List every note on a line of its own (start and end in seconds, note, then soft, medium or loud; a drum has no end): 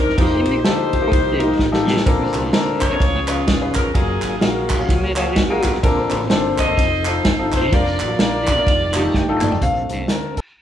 0.00 0.11 G1 medium
0.00 0.14 D#3 medium
0.00 0.14 C4 medium
0.00 0.11 D4 medium
0.00 0.10 D#4 medium
0.00 0.10 A#4 medium
0.00 0.16 A#4 loud
0.00 0.17 A#4 medium
0.00 0.11 C5 medium
0.00 0.14 D5 medium
0.09 snare soft
0.17 0.42 F1 loud
0.17 2.03 F3 medium
0.17 2.03 A#3 medium
0.17 0.55 D#4 medium
0.17 0.64 D#4 medium
0.17 2.03 D#4 medium
0.17 0.55 F4 medium
0.17 0.55 G4 medium
0.17 2.03 G4 medium
0.17 0.64 G4 medium
0.17 0.55 A#4 medium
0.17 0.64 C5 loud
0.17 kick loud
0.17 ride medium
0.45 0.62 A#1 medium
0.45 ride medium
0.65 1.05 D2 medium
0.65 0.95 D#4 medium
0.65 1.83 D#4 medium
0.65 0.95 F4 medium
0.65 0.95 G4 medium
0.65 1.83 G4 medium
0.65 0.95 A4 medium
0.65 1.83 C5 loud
0.65 snare loud
0.65 ride medium
0.93 kick medium
0.93 ride medium
1.02 1.29 D#4 medium
1.02 1.29 F4 medium
1.02 1.29 G4 medium
1.02 1.29 A#4 medium
1.12 1.52 C2 medium
1.12 kick loud
1.12 ride medium
1.39 1.62 D#4 medium
1.39 1.62 F4 medium
1.39 1.62 G4 medium
1.39 1.62 A#4 medium
1.39 ride medium
1.59 1.99 A1 medium
1.59 kick medium
1.59 snare medium
1.72 1.99 D#4 medium
1.72 1.99 F4 medium
1.72 1.99 G4 medium
1.72 1.99 A4 medium
1.72 snare medium
1.87 snare medium
1.97 snare loud
2.05 2.30 A#1 medium
2.05 2.77 A#2 medium
2.05 2.99 D3 medium
2.05 2.99 A#3 medium
2.05 2.43 C4 medium
2.05 2.99 C4 medium
2.05 2.44 D4 medium
2.05 2.43 A4 medium
2.05 2.44 A#4 medium
2.05 2.99 C5 medium
2.05 kick loud
2.05 ride medium
2.33 2.50 C2 loud
2.33 clap medium
2.33 ride medium
2.53 2.93 D2 medium
2.53 2.84 C4 medium
2.53 2.83 D4 medium
2.53 2.84 A4 medium
2.53 2.84 A#4 loud
2.53 snare loud
2.53 ride medium
2.81 3.72 F4 loud
2.81 3.72 G#4 loud
2.81 3.43 C#5 loud
2.81 kick medium
2.81 clap loud
2.81 ride medium
2.90 3.00 C4 medium
2.90 3.00 D4 medium
2.90 3.00 A4 medium
2.90 3.00 A#4 medium
3.00 3.40 C#2 loud
3.00 3.71 C#3 medium
3.00 3.93 F3 medium
3.00 3.93 B3 medium
3.00 3.93 C#4 medium
3.00 3.93 G#4 medium
3.00 kick loud
3.00 ride medium
3.28 3.51 C#4 medium
3.28 3.51 F4 medium
3.28 3.51 G#4 medium
3.28 3.51 B4 medium
3.28 clap loud
3.28 ride medium
3.47 3.88 D#1 loud
3.47 kick medium
3.47 snare loud
3.47 ride medium
3.61 3.87 C#4 medium
3.61 3.88 F4 medium
3.61 3.88 G#4 medium
3.61 3.88 B4 medium
3.74 3.93 A#4 loud
3.74 kick medium
3.74 clap loud
3.74 ride medium
3.94 4.18 F#1 medium
3.94 5.79 F#3 medium
3.94 4.32 F#3 medium
3.94 5.79 A#3 medium
3.94 4.41 C#4 medium
3.94 4.32 F4 medium
3.94 4.85 F4 medium
3.94 5.79 G#4 medium
3.94 4.42 G#4 loud
3.94 4.32 G#4 medium
3.94 4.32 A#4 medium
3.94 5.79 F5 medium
3.94 kick loud
3.94 ride medium
4.22 4.39 G#1 loud
4.22 clap medium
4.22 ride medium
4.41 4.82 A#1 loud
4.41 5.61 A#3 medium
4.41 5.60 C#4 medium
4.41 4.72 F4 medium
4.41 5.60 F#4 loud
4.41 4.72 F#4 medium
4.41 4.72 G#4 medium
4.41 4.72 A#4 medium
4.41 snare loud
4.41 ride medium
4.70 kick medium
4.70 clap loud
4.70 ride soft
4.79 5.06 F4 medium
4.79 5.06 F#4 medium
4.79 5.06 G#4 medium
4.79 5.06 C#5 medium
4.89 5.29 C#2 medium
4.89 kick loud
4.89 ride medium
5.16 5.40 F4 medium
5.16 5.40 F#4 medium
5.16 5.40 G#4 medium
5.16 5.39 C#5 medium
5.16 clap loud
5.16 ride medium
5.36 5.76 G#1 medium
5.36 kick medium
5.36 snare loud
5.36 ride medium
5.50 5.76 F4 medium
5.50 5.76 F#4 medium
5.50 5.76 G#4 medium
5.50 5.76 A#4 loud
5.63 kick medium
5.63 snare soft
5.63 clap loud
5.63 ride medium
5.74 snare soft
5.83 6.07 A#1 loud
5.83 6.54 A#2 medium
5.83 6.76 D3 medium
5.83 6.76 A#3 medium
5.83 6.21 C4 medium
5.83 6.76 C4 medium
5.83 6.21 D4 medium
5.83 6.21 A4 medium
5.83 6.21 A#4 loud
5.83 6.76 C5 loud
5.83 kick loud
5.83 ride medium
6.10 6.28 A1 loud
6.10 clap medium
6.10 ride medium
6.30 6.71 G1 loud
6.30 6.61 C4 medium
6.30 6.61 D4 medium
6.30 6.61 A4 medium
6.30 6.61 C5 medium
6.30 snare loud
6.30 ride medium
6.58 7.50 A4 medium
6.58 7.50 C5 medium
6.58 7.21 D#5 loud
6.58 kick medium
6.58 clap loud
6.58 ride soft
6.68 6.78 C4 medium
6.68 6.78 D4 medium
6.68 6.78 A4 medium
6.68 6.78 C5 medium
6.77 7.18 F1 medium
6.77 7.70 F3 medium
6.77 7.70 C4 medium
6.77 7.70 D#4 medium
6.77 6.84 G#4 medium
6.77 kick loud
6.77 ride medium
6.82 7.73 A4 medium
7.05 7.28 C4 medium
7.05 7.29 D#4 medium
7.05 7.29 F4 medium
7.05 7.29 A4 medium
7.05 clap loud
7.05 ride medium
7.25 7.65 G1 loud
7.25 kick medium
7.25 snare loud
7.25 ride medium
7.39 7.65 C4 medium
7.39 7.65 D#4 medium
7.39 7.65 F4 medium
7.39 7.65 A4 medium
7.52 7.72 C5 loud
7.52 kick medium
7.52 clap loud
7.52 ride medium
7.72 7.96 F1 loud
7.72 8.65 F3 medium
7.72 8.65 A#3 medium
7.72 8.10 A#3 medium
7.72 7.79 C#4 medium
7.72 8.10 D4 medium
7.72 8.10 F4 medium
7.72 8.19 F4 medium
7.72 8.65 A#4 medium
7.72 8.10 A#4 medium
7.72 8.19 A#4 medium
7.72 8.19 D5 loud
7.72 kick loud
7.72 ride medium
7.78 8.68 D4 medium
8.00 8.16 A1 medium
8.00 clap medium
8.00 ride medium
8.19 8.60 A#1 loud
8.19 8.50 A#3 medium
8.19 8.50 D4 medium
8.19 8.50 F4 medium
8.19 9.39 F4 medium
8.19 9.38 A#4 medium
8.19 8.50 A#4 medium
8.19 9.39 D5 loud
8.19 snare loud
8.19 ride medium
8.47 kick medium
8.47 clap loud
8.47 ride medium
8.58 8.67 A#3 medium
8.58 8.67 D4 medium
8.58 8.67 F4 medium
8.58 8.67 A#4 medium
8.67 9.07 F1 medium
8.67 9.60 F3 medium
8.67 9.60 G3 medium
8.67 9.60 D#4 medium
8.67 9.60 G4 medium
8.67 kick loud
8.67 ride medium
8.94 9.18 A3 medium
8.94 9.18 D#4 medium
8.94 9.18 F4 medium
8.94 9.18 G4 medium
8.94 9.13 A5 medium
8.94 clap loud
8.94 ride medium
9.14 9.54 G1 medium
9.14 9.40 G5 medium
9.14 kick medium
9.14 snare medium
9.29 9.55 A3 medium
9.29 9.55 D#4 medium
9.29 9.55 F4 medium
9.29 9.55 A4 medium
9.41 9.61 D5 medium
9.41 clap loud
9.41 mid tom medium
9.52 floor tom loud
9.61 9.85 A#1 medium
9.61 9.68 C3 soft
9.61 10.41 D3 medium
9.61 10.41 A3 medium
9.61 10.41 A3 soft
9.61 10.41 C4 medium
9.61 10.41 A4 medium
9.61 10.11 F5 loud
9.61 kick medium
9.61 closed hi-hat medium
9.67 10.41 D3 medium
9.89 10.06 C2 medium
9.89 closed hi-hat medium
10.08 10.41 D2 medium
10.08 10.38 A#4 medium
10.08 snare loud
10.08 closed hi-hat medium
10.37 kick medium
10.37 closed hi-hat medium